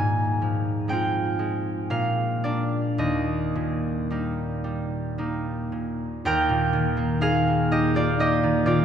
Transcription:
Already playing: G#2 G#5
0.42 F3
0.88 G#3 C4 G5
0.93 F4
1.39 G#3
1.90 A#2 F5
2.44 A#3 D4 D5
2.98 D#2 D#5
3.55 A#2
4.10 G3 A#3 D#4
4.64 G3
5.18 G3 A#3 D#4
5.72 A#2
6.25 D#2 A#4 G5
6.49 A#2
6.73 D#3
6.97 A#3
7.21 D#4 G#4 F5
7.47 A#3
7.71 D#4 G4 D#5
7.95 A#3 F4 D5
8.19 D#4 G4 D#5
8.43 D#3
8.66 A#2 F4 D5

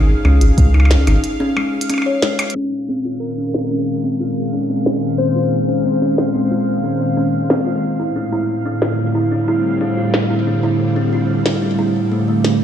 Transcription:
Already playing: G#1 G#4 F5
0.25 C#2 C#4, percussion blips
0.41 G#1 F4, closed hi-hat
0.58 C#2, kick, closed hi-hat
0.74 D#4, percussion blips
0.80 percussion blips
0.85 percussion blips
0.91 C#4, snare
1.07 G#1 D#4, closed hi-hat, percussion blips
1.24 closed hi-hat
1.40 C#4
1.57 G#3, percussion blips
1.81 closed hi-hat
1.90 C#4, closed hi-hat, percussion blips
1.94 percussion blips
1.98 percussion blips
2.02 percussion blips
2.06 C#5
2.22 G#3, snare
2.39 closed hi-hat, percussion blips
2.50 closed hi-hat
2.56 A#2 C#4 F5
2.61 closed hi-hat
2.72 G#3
2.89 D#3 C4
3.05 F4
3.20 A#4
3.38 C#4
3.54 C4, snare
3.71 C#4
4.04 C4
4.20 F4
4.53 C#4
4.70 C4
4.86 C#4, snare
5.18 C4 C5
5.36 F4
5.69 C#4
5.85 C4
6.02 C#4
6.18 snare
6.35 C4
6.51 F4
6.84 C#4
7.01 C4
7.17 C#4
7.50 C4, snare
7.67 F4
7.83 A2
8.00 E4
8.16 D4
8.32 E4
8.45 D3
8.51 G3
8.66 D4
8.75 C4
8.82 F4, snare
9.15 E4
9.31 D4
9.48 E4
9.81 D4
9.97 F4
10.14 snare
10.30 E4
10.47 D4
10.63 E4
10.96 D4
11.13 F4
11.46 E4, snare
11.62 D4
11.79 E4
12.12 A3
12.28 A3
12.45 snare

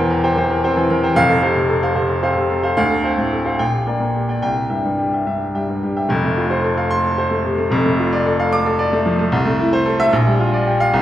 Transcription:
Already playing: E1 E2 E3 A#4 C5 G5
0.10 A#4
0.24 C5 G5
0.37 E3 C5
0.50 A#4
0.64 C4 C5 G5
0.77 E3
0.90 E3 A#4
1.03 C5 G5
1.15 F1 F2 F5
1.29 A4
1.42 C3 C5 F5
1.56 C3
1.69 A4
1.83 C5 F5
1.95 C3 C5
2.09 A4
2.23 C4 C5 F5
2.35 C3
2.50 C3 A4
2.63 C5 F5
2.77 D2 F5
2.90 A4
3.04 C4 C5 F5
3.18 A2
3.32 A4
3.45 C5 F5
3.59 A#1 G5
3.73 G4
3.87 A#3 D5 G5
4.00 A#2
4.15 G4
4.29 D5 G5
4.42 C2 G5
4.56 G4
4.70 G2 E5 G5
4.85 G2
4.98 G4
5.13 E5 G5
5.27 G2 E5
5.41 G4
5.55 G3 E5 G5
5.68 G2
5.83 G2 G4
5.97 E5 G5
6.09 F1 F2
6.24 A3
6.37 F4
6.50 C5
6.64 A4
6.77 F5
6.91 C6
7.04 A4
7.18 C5
7.31 A3
7.45 C3
7.58 A3
7.70 F1 F2
7.86 A3
7.99 F4
8.12 D5
8.26 A4
8.39 F5
8.53 D6
8.66 A4
8.79 D5
8.93 A3
9.06 F3
9.19 A3
9.32 C2
9.45 A3
9.59 E4
9.73 C5
9.86 A4
10.00 E5
10.13 A#1
10.27 G3
10.40 F4
10.53 D5
10.67 G4
10.80 F5
10.93 C2

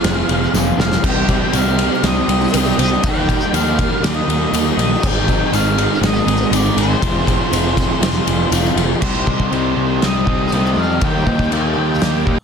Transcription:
Already playing: F3 C4 F4 G#4 F5 C6 D#6
0.04 F1 F2 C3 F3 C4 F4 G#4, snare, ride
0.28 F1 F2 C3 F3 C4 F4 G#4, ride
0.54 F1 F2 C3 F3 C4 F4 G#4, snare, tambourine
0.78 F1 F2 C3 F3 C4 F4 G#4 F5, snare
0.92 snare
1.03 C2 C3 G3 C4 D#4 G4 D#5 G5, kick, crash
1.28 C3 G3 C4 D#4 G4, kick, ride
1.52 C2 C3 G3 C4 D#4 F5, ride, tambourine
1.57 G4
1.78 C3 G3 C4 D#4 G4, ride
2.02 C2 C3 G3 C4 D#4 D#5, snare, ride
2.06 G4
2.27 C2 C3 G3 C4 D#4 G4, ride
2.32 C4
2.53 C2 C3 G3 C4 D#4 G4, ride, tambourine
2.78 C2 C3 G3 C4 D#4 G4 D#5, ride
3.02 D#2 D#3 G3 A#3 D#4 G4 G5 A#5 D6, kick, ride
3.27 D#3 A#3 D#4 G4, kick, ride
3.53 D#2 D#3 G3 A#3 D#4 G4 F5, ride, tambourine
3.78 D#3 A#3 D#4 G4, kick, ride
4.03 D#2 D#3 G3 A#3 D#4 G4 D#5, snare, ride
4.28 D#2 D#3 A#3 D#4 G4, ride
4.52 D#2 D#3 G3 A#3 D#4 G4, ride, tambourine
4.77 A#1 D#3 A#3 D#4 G4 D#5, ride
5.02 G#1 G#2 D#3 G#3 C4 D#4 G#4 C6, kick, crash
5.06 G5
5.27 G#2 D#3 G#3 C4 D#4 G#4, kick, ride
5.52 G#1 G#2 D#3 G#3 C4 D#4 G#4 F5, ride, tambourine
5.77 G#2 D#3 G#3 C4 D#4 G#4, ride
6.01 G#1 G#2 D#3 G#3 C4 D#4 G#4 D#5, snare, ride
6.26 G#1 G#2 D#3 G#3 C4 D#4 G#4, ride
6.51 G#1 G#2 D#3 G#3 C4 D#4 G#4 D5, ride, tambourine
6.76 G#1 G#2 D#3 G#3 C4 D#4 G#4 C5, ride
7.01 F1 F2 C3 F3 C4 F4 G#4 G#5 C6, kick, ride
7.26 F2 C3 F3 C4 F4 G#4, kick, ride
7.51 F1 F2 C3 F3 C4 F4 G#4, ride, tambourine
7.76 F2 C3 F3 C4 F4 G#4, kick, ride
8.01 F1 F2 C3 F3 C4 F4 G#4, snare, ride
8.26 F1 F2 C3 F3 C4 F4 G#4, ride
8.50 F1 F2 C3 F3 C4 F4 G#4, ride, tambourine
8.65 snare
8.76 F1 F2 C3 F3 C4 F4 G#4, ride
9.01 C2 C3 G3 C4 D#4 G4 C5 D#5 C6 D#6, kick, crash
9.26 C2 C4 D#4 G4, kick
9.40 kick
9.51 C2 G3 C4 D#4 G4, crash
9.77 C2
10.02 C2 C3 G3 C4 D#4 G4 D#5, snare, crash
10.26 C2 C3 G3 C4 D#4 G4, kick
10.51 C2 C3 G3 C4 D#4 G4, crash
10.76 F2 C4 D#4 G4 F5
11.01 D#2 D#3 G3 A#3 D#4 G4 A#5 D6, kick, crash
11.05 G5
11.26 D#2 A#3 D#4 G4, kick
11.39 kick
11.52 D#2 G3 A#3 D#4 G4, crash
11.77 D#2
12.01 D#2 D#3 G3 A#3 D#4 G4, snare, crash
12.26 D#2 D#3 A#3 D#4 G4, kick

